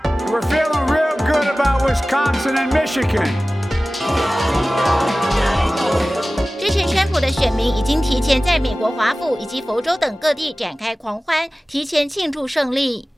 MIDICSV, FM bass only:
0, 0, Header, 1, 2, 480
1, 0, Start_track
1, 0, Tempo, 458015
1, 47, Time_signature, 4, 2, 24, 8
1, 11502, End_track
2, 0, Start_track
2, 0, Title_t, "FM bass"
2, 0, Program_c, 0, 39
2, 48, Note_on_c, 0, 31, 98
2, 158, Note_off_c, 0, 31, 0
2, 922, Note_on_c, 0, 38, 94
2, 983, Note_off_c, 0, 38, 0
2, 1727, Note_on_c, 0, 34, 99
2, 1918, Note_off_c, 0, 34, 0
2, 1968, Note_on_c, 0, 31, 101
2, 2078, Note_off_c, 0, 31, 0
2, 2842, Note_on_c, 0, 38, 93
2, 2903, Note_off_c, 0, 38, 0
2, 3169, Note_on_c, 0, 43, 85
2, 3849, Note_off_c, 0, 43, 0
2, 3889, Note_on_c, 0, 27, 99
2, 3998, Note_off_c, 0, 27, 0
2, 4762, Note_on_c, 0, 34, 92
2, 4823, Note_off_c, 0, 34, 0
2, 5568, Note_on_c, 0, 30, 99
2, 5758, Note_off_c, 0, 30, 0
2, 5808, Note_on_c, 0, 27, 101
2, 5918, Note_off_c, 0, 27, 0
2, 6682, Note_on_c, 0, 34, 96
2, 6743, Note_off_c, 0, 34, 0
2, 7008, Note_on_c, 0, 39, 87
2, 7688, Note_off_c, 0, 39, 0
2, 7728, Note_on_c, 0, 31, 100
2, 9126, Note_off_c, 0, 31, 0
2, 11502, End_track
0, 0, End_of_file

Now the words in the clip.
and we're feeling real good about Wisconsin and Michigan. 川普的选民已经提前在美国华府以及佛州等各地展开狂欢，提前庆祝胜利。